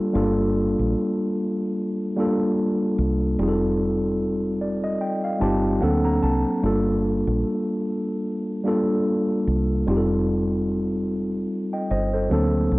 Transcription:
Already playing: G3 A#3 D4 F4 A4
0.13 G1 G3 A#3 D4 F4 A4
0.79 A#1
2.16 G3 A#3 D4 F4 A4
2.99 C2
3.39 F1 G3 C4 D#4 F4 G#4
3.49 A4
4.61 D5
4.84 D#5
5.01 G5
5.24 F5
5.40 G1 G3 C4 D#4 F4 G4 A5
5.80 D2 F#3 A#3 C4 D4 A4 F#5
6.05 A#5
6.23 C2 A5
6.62 G1 G3 A#3 D4 F4 A4
7.27 A#1
8.64 G3 A#3 D4 F4 A4
9.47 C2
9.87 F1 G3 C4 D#4 F4 G4
9.97 A4
11.73 D#5 G5
11.91 G1 C5 D#5
12.13 A4 C5
12.29 D2 F#3 A#3 C4 D4 A4
12.72 C2

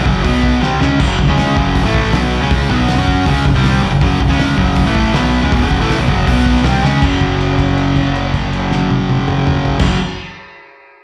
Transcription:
0.05 F#1 F#2 C#3 F#3, kick
0.23 B1 B2 F#3 B3, kick, open hi-hat
0.43 kick
0.61 C2 C3 G3 C4, snare
0.80 C#2 C#3 G#3 C#4, snare
0.99 F#1 F#2 C#3 F#3, kick, crash
1.18 F#1 F#2 C#3, kick
1.28 C#2 C#3 G#3 C#4
1.38 snare, open hi-hat
1.56 F#1 F#2 C#3 F#3, kick
1.75 kick, open hi-hat
1.83 A1 A2 E3 A3
1.94 kick
2.05 snare
2.13 B1 B2 F#3 B3, snare, open hi-hat
2.41 C#2 C#3 G#3 C#4
2.51 kick, open hi-hat
2.69 B1 B2 F#3 B3, kick
2.88 snare, open hi-hat
2.97 F#2 F#3 C#4 F#4
3.08 kick
3.26 C#2 C#3 G#3 C#4, kick, open hi-hat
3.45 F#1 F#2 C#3, kick
3.54 C2 C3 G3 C4, snare
3.64 snare, open hi-hat
3.82 F#1 F#2 C#3
3.91 F#1 F#2 C#3
4.01 F#1 F#2 C#3 F#3, kick, open hi-hat
4.20 F#1 F#2 C#3, kick
4.28 C#2 C#3 G#3 C#4, snare
4.39 snare, open hi-hat
4.56 F#1 F#2 C#3 F#3, kick
4.75 kick, open hi-hat
4.86 A1 A2 E3 A3
4.95 kick
5.13 B1 B2 F#3 B3, snare, open hi-hat
5.43 C#2 C#3 G#3
5.52 E1 E2 B2, kick, open hi-hat
5.61 F#1 F#2 C#3 F#3
5.71 kick
5.79 A1 A2 E3 A3, snare
5.90 snare, open hi-hat
5.98 B1 B2 F#3
6.08 F#1 F#2 C#3 F#3, kick
6.27 B1 B2 F#3 B3, kick, open hi-hat
6.46 kick
6.56 snare
6.63 C2 C3 G3 C4, snare, open hi-hat
6.82 C#2 C#3 G#3 C#4, snare
7.01 F#1 F#2 C#3, kick, crash
7.05 F#3
7.21 kick, crash
7.41 crash
7.59 kick, crash
7.77 crash
7.96 kick, crash
8.15 crash
8.34 kick, crash
8.53 crash
8.71 snare
8.91 high tom
9.09 high tom
9.28 mid tom
9.47 mid tom
9.65 floor tom
9.79 F#1 F#2 C#3 F#3, kick, snare, crash

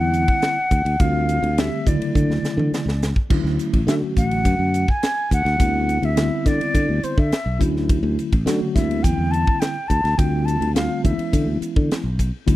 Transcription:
Already playing: D3 G3 A#3 C4 E4 F#5
0.00 E2
0.14 hi-hat pedal, ride
0.28 kick, ride
0.42 snare, hi-hat pedal, ride
0.71 D2, kick, hi-hat pedal, ride
0.85 D2, ride
1.00 D2 D3 G3 A3 C4 F4 F5, kick, hi-hat pedal, ride
1.29 hi-hat pedal, ride
1.43 D2, ride
1.57 D3 G3 A3 C4 G4 E5, snare, hi-hat pedal, ride
1.86 D2 C#3 D3 F#3 A3 E4 D5, kick, hi-hat pedal, ride
2.01 muted fingered electric bass stroke, ride
2.15 D3, kick, hi-hat pedal
2.29 D2, snare
2.43 muted fingered electric bass stroke, snare, hi-hat pedal
2.57 D3, mid tom
2.71 muted fingered electric bass stroke, snare, hi-hat pedal
2.86 C#2, snare
3.02 snare, hi-hat pedal
3.16 kick
3.30 D2 D3 F#3 A3 C#4 E4, kick, crash
3.44 D2, snare
3.59 hi-hat pedal, ride
3.73 A1, kick, ride
3.87 D3 F#3 A3 C#4 F#4 E5, snare, hi-hat pedal, ride
4.02 muted fingered electric bass stroke
4.17 A1 F#5, kick, hi-hat pedal, ride
4.31 ride
4.45 F#2, kick, hi-hat pedal, ride
4.59 F#2
4.74 hi-hat pedal, ride
4.88 G#5, kick
5.03 snare, hi-hat pedal, ride
5.31 D2 F#5, kick, hi-hat pedal, ride
5.45 D2, snare, ride
5.58 D2 D3 G3 B3 C4 E4, kick, hi-hat pedal, ride
5.89 hi-hat pedal, ride
6.03 D2 E5, ride
6.16 D3 G3 B3 C4 E4, snare, hi-hat pedal, ride
6.46 D3 D5, kick, snare, hi-hat pedal, ride
6.60 muted fingered electric bass stroke, ride
6.74 D3, kick, hi-hat pedal, ride
6.89 D2
7.03 C5, muted fingered electric bass stroke, hi-hat pedal, ride
7.18 D3 E5, kick
7.31 muted fingered electric bass stroke, snare, hi-hat pedal, ride
7.46 B1
7.59 D2 D3 F#3 A3 C#4 E4, kick, hi-hat pedal, ride
7.76 snare
7.89 kick, hi-hat pedal, ride
8.03 D2
8.19 hi-hat pedal, ride
8.33 A1, kick, ride
8.46 D3 F#3 A3 C#4 F#4, snare, hi-hat pedal, ride
8.61 muted fingered electric bass stroke
8.75 D2 D3 G3 A#3 C4 E4 E5, kick, snare, hi-hat pedal, ride
8.91 ride
9.03 E2 G5, kick, hi-hat pedal, ride
9.18 E2
9.31 A5, hi-hat pedal, ride
9.47 kick
9.60 G5, snare, hi-hat pedal, ride
9.88 D2 A5, kick, hi-hat pedal, ride
10.04 D2, snare, ride
10.18 D2 D3 G3 A3 C4 F4 G5, kick, hi-hat pedal, ride
10.45 A5, hi-hat pedal, ride
10.61 D2, ride
10.74 D3 G3 A3 C4 F4 F5, snare, hi-hat pedal, ride
11.04 D2 E3 G#3 B3 C#4 E4 E5, kick, hi-hat pedal, ride
11.18 muted fingered electric bass stroke, ride
11.33 D3, kick, hi-hat pedal, ride
11.46 D2
11.61 muted fingered electric bass stroke, hi-hat pedal, ride
11.76 D3, kick
11.89 muted fingered electric bass stroke, snare, hi-hat pedal, ride
12.04 B1
12.19 kick, hi-hat pedal, ride
12.46 D2 D3 F#3 A3 C#4 E4, kick, hi-hat pedal, ride

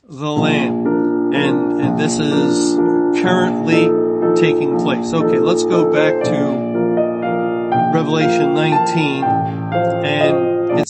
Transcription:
0.36 A#1
0.85 F3 D4 A#4
1.34 F3 D4 A#4
1.82 A#1
2.31 F3 D4 A#4
2.78 F3 D4 A#4
3.24 A#1
3.72 F3 D#4 A4
4.22 F3 D#4 A4
4.71 A#1
5.20 F3 D#4 A4
5.72 F3 D#4 A4
5.96 C5
6.21 A#1 D5
6.74 F3 F4 A#4
6.97 D#5
7.22 F3 F4 A#4 F5
7.72 A#1 G5
8.21 F3 F4 A#4 F5
8.72 F3 F4 A#4 A5
9.22 A1 G5
9.72 F3 F4 C5 F5
10.21 F3 F4 C5 D#5
10.69 A#1 D5

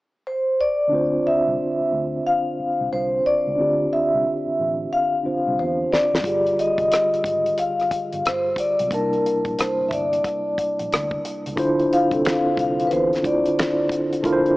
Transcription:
0.27 C5
0.61 D5
0.88 D3 C4 D4
0.93 D2 F4 C5
1.27 E5
1.47 C2
1.81 muted fingered electric bass stroke
1.93 D2
2.27 F5
2.60 muted fingered electric bass stroke
2.81 C2
2.93 C2 C5
3.26 D5
3.47 C#2
3.54 D3 C4 D4
3.59 D2 F4 G4
3.93 E5
4.14 C2
4.47 muted fingered electric bass stroke
4.59 A1
4.93 F5
5.22 D3 C4 D4 F4 C5
5.26 muted fingered electric bass stroke
5.47 C2
5.59 E2 C5
5.93 D5, snare
6.14 F#1, snare
6.21 D3 G3 F4, kick
6.25 G1 G4 G#4, closed hi-hat
6.46 closed hi-hat
6.59 D#5, closed hi-hat
6.78 F1, kick, closed hi-hat
6.92 cross-stick, closed hi-hat
7.14 muted fingered electric bass stroke, closed hi-hat
7.24 G#1, kick, closed hi-hat
7.46 closed hi-hat
7.58 F5, closed hi-hat
7.80 cross-stick, closed hi-hat
7.91 muted fingered electric bass stroke, kick, closed hi-hat
8.13 G1, closed hi-hat
8.26 G1 C5, cross-stick, closed hi-hat
8.56 D5, kick, closed hi-hat
8.79 B1, closed hi-hat
8.87 C3 G3 A#3, kick
8.92 C2 D4 D#4 A#4 A5, closed hi-hat
9.00 E4
9.13 closed hi-hat
9.26 closed hi-hat
9.45 A#1, kick, closed hi-hat
9.59 C5, cross-stick, closed hi-hat
9.81 muted fingered electric bass stroke
9.89 G1 E5, kick, closed hi-hat
9.93 D5
10.13 closed hi-hat
10.24 kick, cross-stick, closed hi-hat
10.58 muted fingered electric bass stroke, kick, closed hi-hat
10.79 A#1, closed hi-hat
10.92 D2, cross-stick, closed hi-hat
11.11 kick
11.25 closed hi-hat
11.46 C#2, closed hi-hat
11.56 D2 D3 D4 E4 F4 C5, kick, closed hi-hat
11.80 closed hi-hat
11.93 F5, closed hi-hat
12.11 C2 D3 C4 D4 F4 A4, kick, closed hi-hat
12.25 finger snap, snare, closed hi-hat
12.57 C2 F5, kick, closed hi-hat
12.80 closed hi-hat
12.87 B4, closed hi-hat
12.93 E2 C5
13.13 snare, closed hi-hat
13.22 D2 D3 D4 E4 F4 C5 D5, kick, closed hi-hat
13.46 closed hi-hat
13.59 finger snap, snare, closed hi-hat
13.89 kick, closed hi-hat
14.13 closed hi-hat
14.22 D2 D3 D4 E4 F4 A#4, kick, closed hi-hat
14.33 C5
14.46 closed hi-hat

